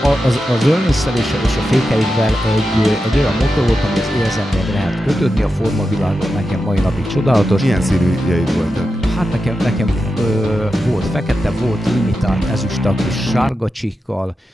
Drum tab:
CC |----------------|----------------|x---------------|----------------|
RD |x-x-x-x-x-x-x-x-|x-x-x-x-x-x-x-x-|----------------|----------------|
HH |----------------|----------------|----o---o---o---|o---o---o---o---|
SD |----o------oo---|----o------oo---|----o-------o---|----o-------o---|
T1 |----------------|----------------|----------------|----------------|
FT |----------------|----------------|----------------|----------------|
BD |o-----o---o-----|o-----o-o-o-----|o-----o---------|o------oo-------|

CC |----------------|----------------|
RD |----------------|----------------|
HH |o---o---o---o---|o---o---o---o---|
SD |----o-------o---|----o-------o---|
T1 |----------------|--------------o-|
FT |----------------|---------------o|
BD |o-----o---------|o------oo-------|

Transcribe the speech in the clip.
az, az, az Örlinszel és, a- és a fékeivel egy, egy olyan motor volt, amihez érzelmileg lehet kötődni, a formavilága nekem mai napig csodálatos. Milyen színűjeid voltak? Hát nekem, nekem ö, volt fekete, volt limitált ezüst a kis sárga csikkal,